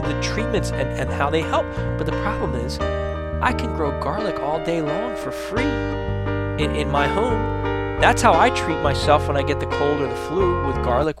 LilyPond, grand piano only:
\new Staff \with { instrumentName = "Grand piano" } { \time 4/4 \key g \minor \tempo 4 = 87 << { bes,4. r2 r8 | ees4. r2 r8 | g,4. r2 r8 | r2. \tuplet 3/2 { c'''8 aes''8 f''8 } | } \\ { <d' bes' c''>8 <d' bes' d''>8 <d' bes' d''>8 <d' bes' c''>8 <d' bes' c''>8 <d' bes' c''>8 <d' bes' c''>8 <d' bes' c''>8 | <ees' g' d''>8 <ees' g' d''>8 <ees' g' a'>8 <ees' g' d''>8 <ees' g' d''>8 <ees' g' f''>8 <ees' g' d''>8 <ees' g' d''>8 | <d' g' bes'>8 <d' g' bes'>8 <d' g' bes'>8 <d' g' c''>8 <d' g' a'>8 <d' g' bes'>8 <d' g' bes'>8 <d' g' bes'>8 | <c' f' aes'>8 <c' f' bes'>8 <c' f' aes'>8 <c' f' aes'>8 <c' f' bes'>8 <c' f' aes'>8 <c' f' bes'>8 <c' f' aes'>8 | } >> }